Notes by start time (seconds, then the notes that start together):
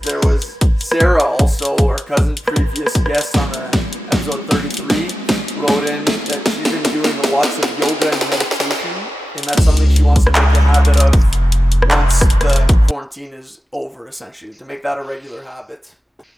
0.03 closed hi-hat
0.07 closed hi-hat
0.09 closed hi-hat
0.22 kick, closed hi-hat
0.42 closed hi-hat
0.61 kick, closed hi-hat
0.81 closed hi-hat
0.91 cross-stick
1.00 kick, closed hi-hat
1.20 closed hi-hat
1.39 kick, closed hi-hat
1.59 closed hi-hat
1.62 closed hi-hat
1.65 closed hi-hat
1.78 kick, closed hi-hat
1.98 closed hi-hat
2.17 kick, closed hi-hat
2.37 closed hi-hat
2.47 cross-stick
2.56 kick, closed hi-hat
2.76 closed hi-hat
2.86 cross-stick
2.95 kick, closed hi-hat
3.06 cross-stick
3.15 closed hi-hat
3.18 closed hi-hat
3.21 closed hi-hat
3.34 kick, snare, closed hi-hat
3.54 closed hi-hat
3.73 kick, snare, closed hi-hat
3.93 closed hi-hat
4.12 kick, snare, closed hi-hat
4.32 closed hi-hat
4.51 kick, snare, closed hi-hat
4.70 closed hi-hat
4.74 closed hi-hat
4.77 closed hi-hat
4.90 kick, snare, closed hi-hat
5.09 closed hi-hat
5.29 kick, snare, closed hi-hat
5.48 closed hi-hat
5.68 kick, snare, closed hi-hat
5.87 closed hi-hat
6.07 kick, snare, closed hi-hat
6.26 closed hi-hat
6.30 closed hi-hat
6.33 closed hi-hat
6.46 kick, snare, closed hi-hat
6.65 snare, closed hi-hat
6.85 kick, snare, closed hi-hat
7.04 snare, closed hi-hat
7.24 kick, snare, closed hi-hat
7.43 snare, closed hi-hat
7.63 kick, snare, closed hi-hat
7.82 snare, closed hi-hat
7.86 closed hi-hat
7.89 closed hi-hat
8.02 kick, snare, closed hi-hat
8.12 snare
8.21 snare, closed hi-hat
8.32 snare
8.40 kick, snare, closed hi-hat
8.51 snare
8.60 snare, closed hi-hat
8.71 snare
9.38 closed hi-hat
9.43 closed hi-hat
9.49 closed hi-hat
9.53 closed hi-hat
9.57 C#2, kick, closed hi-hat, crash
9.77 closed hi-hat
9.96 closed hi-hat
10.16 kick, closed hi-hat
10.27 cross-stick
10.35 clap, closed hi-hat
10.55 closed hi-hat
10.74 closed hi-hat
10.85 closed hi-hat
10.94 closed hi-hat
10.97 closed hi-hat
11.00 closed hi-hat
11.13 F1, kick, closed hi-hat
11.33 closed hi-hat
11.52 closed hi-hat
11.72 closed hi-hat
11.82 cross-stick
11.91 clap, closed hi-hat
12.11 closed hi-hat
12.21 kick, cross-stick
12.30 closed hi-hat
12.41 cross-stick, closed hi-hat
12.50 closed hi-hat
12.53 closed hi-hat
12.56 closed hi-hat
12.69 G#1, kick, closed hi-hat